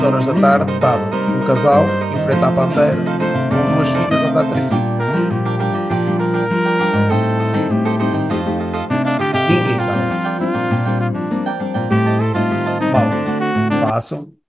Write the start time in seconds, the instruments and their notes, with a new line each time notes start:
Already playing: nylon-string guitar C3 G3 A#3 D#4, cavaquinho D#4 A#4 C5 D#5
0.21 cavaquinho D#4 A#4 C5 D#5
0.35 nylon-string guitar G3 A#3 D#4, cavaquinho A#4 C5 D#5
0.52 nylon-string guitar G2 C3
0.68 cavaquinho D#4 A#4 C5 D#5
0.81 nylon-string guitar G3 A#3 D#4, cavaquinho D#4 A#4 C5 D#5, trumpet A4
0.95 nylon-string guitar G3, cavaquinho A#4 C5 D#5
1.11 nylon-string guitar C3 G3, cavaquinho D#4 A#4 C5 D#5, trumpet A#4
1.27 nylon-string guitar G3 A#3 D#4
1.41 cavaquinho D#4 A#4 C5 D#5
1.55 cavaquinho D#4 A#4 C5 D#5
1.72 nylon-string guitar G2 G3 A#3 D#4, trumpet C5
1.87 cavaquinho A#4 C5 D#5
2.01 cavaquinho D#4 A#4 C5 D#5
2.14 nylon-string guitar D#3, cavaquinho A#4 C5 D#5
2.31 nylon-string guitar F2 D#3 F3 A3 D4, cavaquinho D#4 A4 C5 F5
2.60 cavaquinho D#4 A4 C5 F5
2.74 nylon-string guitar C3 D#3 A3 D4, cavaquinho A4 C5 F5
2.91 nylon-string guitar C3 F3
3.06 cavaquinho D#4 A4 C5 F5
3.20 nylon-string guitar D#3 A3 D4, cavaquinho D#4 A4 C5 F5, trumpet C5
3.34 nylon-string guitar C3, cavaquinho A4 C5 F5
3.50 nylon-string guitar F2 C3, cavaquinho D#4 A4 C5 F5, trumpet D5
3.66 nylon-string guitar D#3 A3 D4
3.80 cavaquinho D#4 A4 C5 F5
3.95 cavaquinho D#4 A4 C5 F5
4.10 nylon-string guitar C3 D#3 A3, trumpet D#5
4.26 cavaquinho A4 C5 F5
4.39 cavaquinho D#4 A4 C5 F5
4.54 nylon-string guitar C3, cavaquinho A4 C5 F5
4.70 nylon-string guitar A#2 G3 D4 F4, cavaquinho D4 A#4 D5 G5
4.99 cavaquinho D4 A#4 D5 G5, trumpet A#4
5.13 nylon-string guitar F3 G3 D4 F4, cavaquinho A#4 D5 G5
5.30 nylon-string guitar A#2 F3, trumpet G4
5.45 cavaquinho D4 A#4 D5 G5
5.59 nylon-string guitar G3 D4 F4, cavaquinho D4 A#4 D5 G5
5.74 nylon-string guitar F3, cavaquinho A#4 D5 G5
5.90 nylon-string guitar A#2 F3, cavaquinho D4 A#4 D5 G5
6.06 nylon-string guitar G3 D4 F4
6.19 cavaquinho D4 A#4 D5 G5, trumpet A#4
6.34 cavaquinho D4 A#4 D5 G5
6.50 nylon-string guitar F3 G3 D4 F4
6.65 cavaquinho A#4 D5 G5
6.79 nylon-string guitar G3 D4 F4, cavaquinho D4 A#4 D5 G5
6.93 nylon-string guitar G#2, cavaquinho A#4 D5 G5
7.09 nylon-string guitar A2 G3 C4 D#4, cavaquinho A4 C5 D#5 G5, trumpet A4
7.39 cavaquinho A4 C5 D#5 G5
7.53 nylon-string guitar D#3 G3 C4 D#4, cavaquinho C5 D#5 G5
7.70 nylon-string guitar A2, trumpet G4
7.85 cavaquinho A4 C5 D#5 G5
7.99 nylon-string guitar G3 C4 D#4, cavaquinho A4 C5 D#5 G5
8.13 nylon-string guitar D#3, cavaquinho C5 D#5 G5
8.30 nylon-string guitar F2 F3 A3 D#4 G4, cavaquinho F4 A4 D#5 F5
8.46 nylon-string guitar A3 D#4 G4
8.59 cavaquinho F4 A4 D#5 F5
8.73 cavaquinho F4 A4 D#5 F5
8.90 nylon-string guitar C3 A3 D#4 G4, trumpet D4
9.05 trumpet D4, cavaquinho A4 D#5 F5
9.18 nylon-string guitar D3, cavaquinho F4 A4 D#5 F5, trumpet G4
9.33 nylon-string guitar C3, trumpet G4, cavaquinho A4 D#5 F5
9.49 nylon-string guitar A#2 G3 C4 D4, cavaquinho D4 A#4 D5 G5
9.64 cavaquinho A#4 D5 G5
9.78 cavaquinho D4 A#4 D5 G5, trumpet F4
9.92 nylon-string guitar A#2 G3 C4 D4, cavaquinho A#4 D5 G5
10.09 nylon-string guitar F3, cavaquinho D4 A#4 D5 G5
10.25 cavaquinho A#4 D5 G5
10.40 nylon-string guitar G3 C4 D4, trumpet F4
10.53 nylon-string guitar A#2, cavaquinho A#4 D5 G5
10.70 nylon-string guitar A#2, cavaquinho D4 A#4 D5 G5
10.86 nylon-string guitar G3 C4 D4, cavaquinho A#4 D5 G5
11.00 trumpet F4, muted cavaquinho stroke
11.14 nylon-string guitar F3, trumpet D4, muted cavaquinho stroke
11.30 nylon-string guitar F3 G3 A#3 C4 D4
11.46 cavaquinho A#4 D5 G5
11.59 nylon-string guitar G3 C4 D4, cavaquinho D4 A#4 D5 G5
11.74 nylon-string guitar A#2, cavaquinho A#4 D5 G5
11.91 nylon-string guitar A2 G3 C4 D#4, cavaquinho G4 C5 D#5 A5, trumpet G4
12.06 cavaquinho C5 D#5 A5
12.20 cavaquinho G4 C5 D#5 A5, trumpet A4
12.34 nylon-string guitar A2 G3 C4 D#4, trumpet F4, cavaquinho C5 D#5 A5
12.51 nylon-string guitar A2 D#3, cavaquinho G4 C5 D#5 A5
12.66 cavaquinho C5 D#5 A5
12.80 nylon-string guitar G3 C4 D#4, trumpet D#4
12.94 nylon-string guitar A2, trumpet D4, cavaquinho C5 D#5 A5
13.10 nylon-string guitar D3 A3 C4 F#4, cavaquinho D4 C5 D5 F#5
13.26 nylon-string guitar A3 C4 F#4, cavaquinho C5 D5 F#5
13.40 trumpet F#4, muted cavaquinho stroke
13.54 nylon-string guitar A2, muted cavaquinho stroke
13.70 nylon-string guitar A2 D3 A3 C4 F#4, trumpet D4
13.86 trumpet D4, cavaquinho D5 F#5